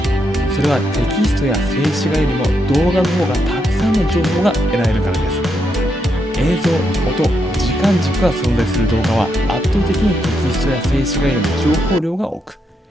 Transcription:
Already playing: string machine G4
0.04 detuned saw bass G2, overdriven electric guitar G3, string machine B3 D4, analog synth lead G4, kick, closed hi-hat
0.34 detuned saw bass G1, overdriven electric guitar G3, closed hi-hat, mid tom
0.50 overdriven electric guitar G3
0.64 detuned saw bass G2, overdriven electric guitar G3, snare, closed hi-hat
0.94 detuned saw bass G1, overdriven electric guitar D4, analog synth lead E4, closed hi-hat
1.09 overdriven electric guitar G4
1.24 detuned saw bass G2, overdriven electric guitar G3, analog synth lead D4, kick, closed hi-hat
1.54 detuned saw bass G1, overdriven electric guitar G3, closed hi-hat
1.69 overdriven electric guitar G3
1.84 detuned saw bass G2, overdriven electric guitar G3, analog synth lead A4, snare, closed hi-hat
2.14 detuned saw bass G1, overdriven electric guitar D4, closed hi-hat
2.30 overdriven electric guitar G4
2.44 detuned saw bass G2, overdriven electric guitar G3, analog synth lead G4, kick, closed hi-hat
2.75 detuned saw bass G1, overdriven electric guitar G3, closed hi-hat, mid tom
2.90 overdriven electric guitar G3
3.02 detuned saw bass G2, overdriven electric guitar G3, analog synth lead F#4, snare, closed hi-hat
3.20 snare
3.35 detuned saw bass G1, overdriven electric guitar D4, analog synth lead E4, closed hi-hat
3.49 analog synth lead F#4, overdriven electric guitar G4
3.64 detuned saw bass G2, overdriven electric guitar G3, analog synth lead G4, kick, closed hi-hat
3.80 snare
3.94 detuned saw bass G1, overdriven electric guitar G3, closed hi-hat
4.09 overdriven electric guitar G3, mid tom
4.24 detuned saw bass G2, overdriven electric guitar G3, analog synth lead B4, snare, closed hi-hat
4.54 detuned saw bass G1, overdriven electric guitar D4, closed hi-hat
4.70 overdriven electric guitar G4
4.84 detuned saw bass F#2, overdriven electric guitar D3, string machine A3 F#4, analog synth lead A4, kick, closed hi-hat
5.14 detuned saw bass F#1, overdriven electric guitar D3, closed hi-hat, mid tom
5.30 overdriven electric guitar D3
5.44 detuned saw bass F#2, overdriven electric guitar D3, analog synth lead B4, snare, closed hi-hat
5.74 detuned saw bass F#1, overdriven electric guitar A3, closed hi-hat
5.89 overdriven electric guitar D4
6.04 detuned saw bass F#2, overdriven electric guitar D3, analog synth lead A4, kick, closed hi-hat
6.34 detuned saw bass F#1, overdriven electric guitar D3, closed hi-hat
6.49 overdriven electric guitar D3
6.64 detuned saw bass F#2, overdriven electric guitar D3, analog synth lead A4, snare, closed hi-hat
6.94 detuned saw bass F#1, overdriven electric guitar A3, closed hi-hat
7.07 overdriven electric guitar D4, analog synth lead G4
7.24 detuned saw bass F#2, overdriven electric guitar D3, analog synth lead F#4, kick, closed hi-hat
7.54 detuned saw bass F#1, overdriven electric guitar D3, closed hi-hat, mid tom
7.69 overdriven electric guitar D3
7.84 detuned saw bass F#2, overdriven electric guitar D3, snare, closed hi-hat
7.99 snare
8.14 detuned saw bass F#1, overdriven electric guitar A3, closed hi-hat
8.29 overdriven electric guitar D4
8.44 detuned saw bass F#2, overdriven electric guitar D3, analog synth lead D4, kick, closed hi-hat
8.59 snare
8.74 detuned saw bass F#1, overdriven electric guitar D3, closed hi-hat
8.89 overdriven electric guitar D3, mid tom
9.04 detuned saw bass F#2, overdriven electric guitar D3, analog synth lead A4, snare, closed hi-hat
9.34 detuned saw bass F#1, overdriven electric guitar A3, closed hi-hat
9.50 overdriven electric guitar D4
9.64 detuned saw bass E2, overdriven electric guitar E3, string machine G3 B3 E4 B4, analog synth lead G4, kick, closed hi-hat
9.94 detuned saw bass E1, overdriven electric guitar E3, closed hi-hat, mid tom
10.09 overdriven electric guitar E3
10.23 detuned saw bass E2, overdriven electric guitar E3, analog synth lead F#4, snare, closed hi-hat
10.54 detuned saw bass E1, overdriven electric guitar B3, analog synth lead E4, closed hi-hat
10.70 overdriven electric guitar E4
10.84 detuned saw bass E2, overdriven electric guitar E3, analog synth lead D4, kick, closed hi-hat
11.14 detuned saw bass E1, overdriven electric guitar E3, closed hi-hat
11.29 overdriven electric guitar E3
11.44 detuned saw bass E2, overdriven electric guitar E3, analog synth lead A4, snare, closed hi-hat
11.74 detuned saw bass E1, overdriven electric guitar B3, closed hi-hat
11.89 overdriven electric guitar E4

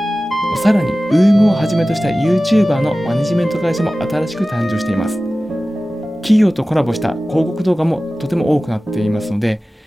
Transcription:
Already playing: tine electric piano F3 A#3 D#4 G#4 D#5, soprano saxophone G#5
0.31 soprano saxophone C6
0.42 tine electric piano F3 A#3 D#4 G#4 C5
0.57 soprano saxophone C5
0.81 tine electric piano F3 A#3 D#4 G#4 C5
1.11 soprano saxophone E5
1.34 tine electric piano A#2 E3 A3 D4 G4 C5
1.60 tine electric piano A#2 E3 A3 D4 G4 D5
1.89 soprano saxophone F5
2.25 soprano saxophone D5
2.52 tine electric piano A#2 E3 A3 D4 G4 C5
2.75 soprano saxophone C5
2.90 tine electric piano A#2 E3 A3 D4 G4 C5, soprano saxophone A#4
3.08 soprano saxophone D5
3.42 tine electric piano F3 A#3 D#4 G#4 C5, soprano saxophone C5
3.68 tine electric piano F3 A#3 D#4 G#4 A#4
3.78 soprano saxophone D#5
3.94 soprano saxophone C5
4.35 soprano saxophone D#5
4.60 tine electric piano A3 C#4 D#4 F4 C5
4.96 tine electric piano A3 C#4 D#4 F4 C5
5.49 tine electric piano F3 A#3 D#4 G#4 C#5
5.76 tine electric piano D#5
5.89 tine electric piano F3 A#3 D#4 G#4 C#5
6.03 tine electric piano F5
6.78 tine electric piano F3 A#3 D#4 G#4 A#4
6.93 tine electric piano F3 A#3 D#4 G#4 D#5
7.30 tine electric piano F3 A#3 D#4 G#4 C#5
7.85 tine electric piano C#5
7.97 tine electric piano F3 A#3 D#4 G#4 C#5
8.11 tine electric piano D#5
8.34 tine electric piano F3 A#3 D#4 G#4 C5
8.86 tine electric piano F3 A#3 D#4 G#4 C5
9.13 tine electric piano D#5

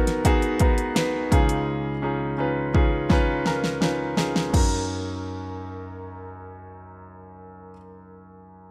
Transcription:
Already playing: grand piano B1 B2 B3 D#4 F#4 A#4 B4
0.07 snare, closed hi-hat
0.25 grand piano B3 D#4 F#4 G#4, kick, closed hi-hat
0.42 closed hi-hat
0.59 grand piano B3 D#4 F#4 B4, kick, closed hi-hat
0.78 closed hi-hat
0.95 grand piano B3 D#4 F#4 B4, snare, closed hi-hat
1.31 grand piano C#2 C#3 C#4 D#4 F4 G#4, kick, closed hi-hat
1.49 closed hi-hat
2.02 grand piano C#4 D#4 F4 G#4
2.38 grand piano C#4 D#4 F4 B4
2.74 grand piano C#4 D#4 F4 G#4, kick
3.09 grand piano C#4 D#4 F4 B4, kick, snare
3.45 grand piano C#4 D#4 F4 A#4, snare
3.64 snare
3.81 grand piano C#4 D#4 F4 B4, snare
4.17 grand piano C#4 D#4 F4 G#4, snare
4.36 snare
4.50 grand piano F#2 C#4 D#4, kick
4.54 grand piano F#4 A#4, crash

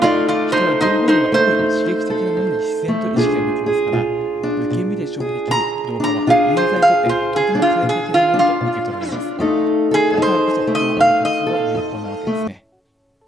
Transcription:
0.02 steel-string acoustic guitar F2 A3 D#4 A4, resonator guitar played with a steel bar F4 D5
0.29 resonator guitar played with a steel bar F4 D5
0.52 resonator guitar played with a steel bar D#4 C5, steel-string acoustic guitar A4
0.80 steel-string acoustic guitar F2 D#4, resonator guitar played with a steel bar D#4 C5
1.08 resonator guitar played with a steel bar D#4 C5
1.32 steel-string acoustic guitar A3, resonator guitar played with a steel bar C5
1.59 steel-string acoustic guitar F2
2.10 steel-string acoustic guitar A4
2.37 steel-string acoustic guitar F2
2.88 steel-string acoustic guitar A3
3.16 steel-string acoustic guitar A#2 D4 F4 G#4
3.66 steel-string acoustic guitar G#4
3.92 steel-string acoustic guitar A#2 F4
4.43 steel-string acoustic guitar D4
4.71 steel-string acoustic guitar A#2
5.20 steel-string acoustic guitar G#4
5.48 steel-string acoustic guitar A#2, resonator guitar played with a steel bar A#5
6.00 steel-string acoustic guitar D4, resonator guitar played with a steel bar A#5
6.27 steel-string acoustic guitar A#2 D4 F4 G#4, resonator guitar played with a steel bar F5
6.57 resonator guitar played with a steel bar C5
6.76 steel-string acoustic guitar G#4
6.82 resonator guitar played with a steel bar F5
7.05 steel-string acoustic guitar A#2 F4
7.09 resonator guitar played with a steel bar C5
7.36 resonator guitar played with a steel bar G#4
7.55 steel-string acoustic guitar D4
7.62 resonator guitar played with a steel bar F4
7.82 steel-string acoustic guitar A#2
7.89 resonator guitar played with a steel bar G#4
8.14 resonator guitar played with a steel bar F4
8.34 steel-string acoustic guitar D4
8.39 resonator guitar played with a steel bar F4
8.61 steel-string acoustic guitar A#2
9.12 steel-string acoustic guitar D4
9.39 steel-string acoustic guitar F2 A3 D#4 A4
9.91 resonator guitar played with a steel bar G#4, steel-string acoustic guitar A4
10.17 steel-string acoustic guitar F2 D#4
10.22 resonator guitar played with a steel bar C5
10.67 steel-string acoustic guitar A3
10.75 resonator guitar played with a steel bar D#5
10.97 steel-string acoustic guitar F2, resonator guitar played with a steel bar F5
11.25 resonator guitar played with a steel bar D#5
11.47 steel-string acoustic guitar A4
11.75 steel-string acoustic guitar F2
12.27 steel-string acoustic guitar A3

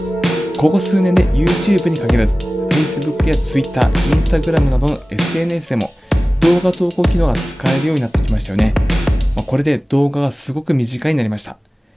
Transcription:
Already playing: analog synth pad F#3 E4 A4 A#4
0.24 snare, closed hi-hat
0.55 closed hi-hat
0.85 closed hi-hat
1.17 kick, closed hi-hat
1.47 snare, closed hi-hat
1.78 closed hi-hat
1.96 closed hi-hat
2.09 kick, closed hi-hat
2.40 closed hi-hat
2.71 snare, closed hi-hat
3.02 closed hi-hat
3.20 kick
3.33 closed hi-hat
3.64 closed hi-hat
3.82 kick
3.95 snare, closed hi-hat
4.13 kick
4.26 closed hi-hat
4.43 closed hi-hat
4.57 kick, closed hi-hat
4.88 closed hi-hat
5.19 snare, closed hi-hat
5.50 closed hi-hat
5.81 closed hi-hat
6.11 kick, closed hi-hat
6.42 snare, closed hi-hat
6.73 closed hi-hat
6.91 closed hi-hat
7.04 kick, closed hi-hat
7.35 snare, closed hi-hat
7.66 snare, closed hi-hat
7.97 closed hi-hat
8.15 kick
8.28 closed hi-hat
8.45 closed hi-hat
8.59 kick, closed hi-hat
8.76 kick, closed hi-hat
8.90 snare, closed hi-hat
9.07 kick
9.21 closed hi-hat
9.38 closed hi-hat

